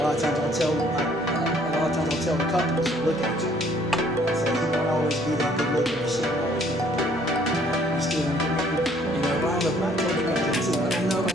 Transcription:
Already playing: F#2 E3 A#3 D4 E4 G4 A#4 D5 F#5
0.05 A#4
0.23 A#3 E4 G4 D5 F#5
0.61 open hi-hat
0.80 F#5
0.98 A#3 E4 G4 D5 F#5
1.27 A#3 E4 G4 D5 F#5
1.36 F#5
1.46 A#3 E4 G4 D5 F#5
1.53 E2 E3 B3 D4 E4 G4 D5 G5
1.57 D5
1.73 B3 E4 G4 D5 G5
2.11 open hi-hat
2.40 B3 E4 G4 D5 G5
2.59 B3 E4 G4 D5 G5
2.77 B4
2.86 B3 E4 A4 C#5 G5, snare
3.03 A2 G3 A3 B3 C#4 E4 B4 C#5
3.23 B3 E4 A4 C#5 G5
3.42 F#4
3.61 open hi-hat
3.98 B3 E4 F#4 A4 C#5 G5
4.17 B4
4.27 B3 E4 A4 C#5 E5 G5
4.46 B3 E4 A4 C#5 G5
4.53 B2 F#3 A3 B3 D4 F#4 A4 D5 F#5 C#6
4.57 D5
4.73 B3 F#4 A4 D5 F#5
5.11 open hi-hat
5.40 B3 F#4 A4 D5 F#5
5.59 B3 F#4 A4 D5 F#5
5.77 B4
5.85 F#2 E3 A#3 E4 G4 A#4 D5 F#5, snare
6.05 A#4
6.23 A#3 E4 G4 D5 F#5
6.61 open hi-hat
6.80 F#5
6.98 A#3 E4 G4 D5 F#5
7.27 A#3 E4 G4 D5 F#5
7.36 F#5
7.46 A#3 E4 G4 D5 F#5
7.53 E2 E3 B3 E4 G4 D5 G5
7.57 D5
7.73 B3 E4 G4 D5 G5
8.11 open hi-hat
8.40 B3 E4 G4 D5 G5
8.59 B3 E4 G4 D5 G5
8.77 B4
8.86 B3 E4 A4 C#5 G5, snare
9.03 G3 A3 E4 B4
9.07 C#5
9.23 B3 E4 A4 C#5 G5
9.42 F#4
9.61 open hi-hat
9.78 F#3 E4 G4 A#4 D5
9.98 A#3 E4 F#4 G4 D5 E5
10.09 A#3 E4 G4 D5 F#5
10.17 A#4
10.27 E5
10.36 A#3 E4 G4 D5 G5
10.53 B2 F#3 A3 B3 D4 F#4 A4 D5, clap, closed hi-hat, riser
10.57 C#6
10.73 B3 F#4 A4 D5 F#5, closed hi-hat
10.92 clap, closed hi-hat
11.11 closed hi-hat

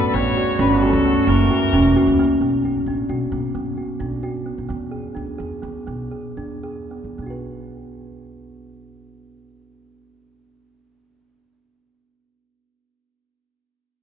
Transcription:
Already playing: D3 B3 A4 B4
0.13 A1 C#3 G3 B3 F#4 C#5
0.37 F#4
0.59 G1 C#4 B4
0.82 F#4 A4
0.93 C#2
1.05 A3
1.27 F#1 E3 A#3 A#4
1.51 F#4
1.73 E1 C#4
1.96 F#4
2.07 C#2
2.19 A#3
2.41 B1 B3
2.65 F#4
2.86 A1 D4
3.09 B1 F#4
3.32 B1 B3
3.54 F#2 B3
3.77 F#4
4.00 B1 D4
4.23 F#4
4.46 B3
4.58 B1
4.69 E2 B3
4.91 G#4
5.15 D2 D4
5.38 E2 G#4
5.62 E2 B3
5.87 B1 B3
6.11 G#4
6.37 E2 D4
6.63 G#4
6.91 B3
7.04 E3
7.18 B1 B3
7.22 D4 F#4
7.30 B4

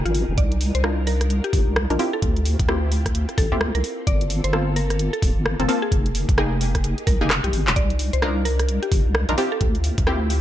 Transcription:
Already playing: D#4 G4 G#4 A#4
0.05 G#1 F4, closed hi-hat
0.15 open hi-hat
0.29 F1
0.38 C2 D4 F4 A#4 D5, kick, closed hi-hat
0.52 closed hi-hat
0.61 open hi-hat
0.75 C2 C5, closed hi-hat
0.84 D4 D#4 F4 A#4, cross-stick
1.07 A#4, open hi-hat
1.21 cross-stick, closed hi-hat
1.30 closed hi-hat
1.44 G4, closed hi-hat
1.53 G1, kick, open hi-hat
1.67 C2
1.76 cross-stick
1.90 A#1 D4 D#4 F4 A#4, closed hi-hat
1.99 C4 E4 F4 G4, open hi-hat
2.13 A4
2.22 D2, kick, closed hi-hat
2.36 closed hi-hat
2.45 open hi-hat
2.59 D2, kick, closed hi-hat
2.68 C4 E4 F4 G4, cross-stick
2.92 open hi-hat
3.06 kick, cross-stick, closed hi-hat
3.15 closed hi-hat
3.29 cross-stick, closed hi-hat
3.38 A1 A4, kick, open hi-hat
3.52 D2 C4 E4 F4 G4
3.61 cross-stick
3.75 C2 A#4, closed hi-hat
3.84 A#3 F4 A4, open hi-hat
4.07 G1 D5, kick, closed hi-hat
4.21 closed hi-hat
4.30 open hi-hat
4.44 G1 C5, closed hi-hat
4.53 A#3 C4 F4 A4, cross-stick
4.76 A#4, open hi-hat
4.90 cross-stick, closed hi-hat
4.99 closed hi-hat
5.13 A4, closed hi-hat
5.22 D1, kick, open hi-hat
5.36 G1
5.46 cross-stick
5.59 F1 A#3 C4 F4 A4, closed hi-hat
5.68 A#3 C4 F4 A4, open hi-hat
5.82 G#4
5.92 F1 D#4 G4 G#4, kick, closed hi-hat
6.06 closed hi-hat
6.15 open hi-hat
6.29 F1, kick, closed hi-hat
6.38 A#3 D#4 G4 G#4, cross-stick
6.61 open hi-hat
6.75 kick, cross-stick, closed hi-hat
6.84 closed hi-hat
6.98 closed hi-hat
7.07 C2 A#4, kick, open hi-hat
7.21 F1 A#3 D#4 G4 G#4
7.30 cross-stick, clap
7.44 C2 G4, closed hi-hat
7.53 G#1, open hi-hat
7.67 D#1, clap
7.76 C2 D4 F4 A#4 D5, kick, closed hi-hat
7.90 closed hi-hat
7.99 open hi-hat
8.13 C2 C5, closed hi-hat
8.22 D4 D#4 F4 A#4, cross-stick
8.45 A#4, open hi-hat
8.59 cross-stick, closed hi-hat
8.69 closed hi-hat
8.83 G4, closed hi-hat
8.92 G1, kick, open hi-hat
9.06 C2
9.15 cross-stick
9.29 A#1 D4 D#4 F4 A#4, closed hi-hat
9.38 C4 E4 F4 G4, open hi-hat
9.52 A4
9.61 D2, kick, closed hi-hat
9.75 closed hi-hat
9.84 open hi-hat
9.98 D2, kick, closed hi-hat
10.07 C4 E4 F4 G4, cross-stick
10.30 open hi-hat

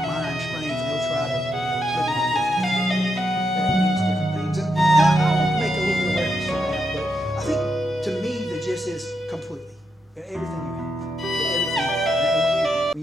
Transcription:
Already playing: E2 E4 G#4
0.03 B2 E5
0.24 G#4 D#5
0.50 B2
0.68 B3 E5
0.91 B2
1.14 C#3
1.33 B2
1.53 G#4 F#5
1.74 B2
1.81 G#5
1.94 D#4
2.08 A#5
2.15 B2
2.35 B2 G#5
2.56 F#3
2.63 F5
2.76 G#4
2.90 D#5
2.96 F#3
3.15 B3 F#5
3.36 F#3
3.56 G#3
3.76 F#3
3.96 G#2
4.17 D#3
4.36 G#4
4.57 D#3
4.77 B1 A#5
4.97 F#2 G#5
5.18 A#4 F#5
5.38 F#2
5.60 B3 F5
5.81 F#2
6.03 G#2
6.17 D#5
6.26 F#2
6.48 C#2 C#5
6.73 G#2 D#5
6.97 G#4 C#5
7.22 G#2
7.43 G#2 G#3 F4 G#4 B4
7.47 D#5
10.34 E2
10.57 B2
10.79 B3
11.01 D4
11.22 G4 B5
11.45 E5
11.67 B4
11.79 G5
11.88 D5
12.06 B4 E5
12.31 E5
12.52 G4
12.65 D5
12.74 D4

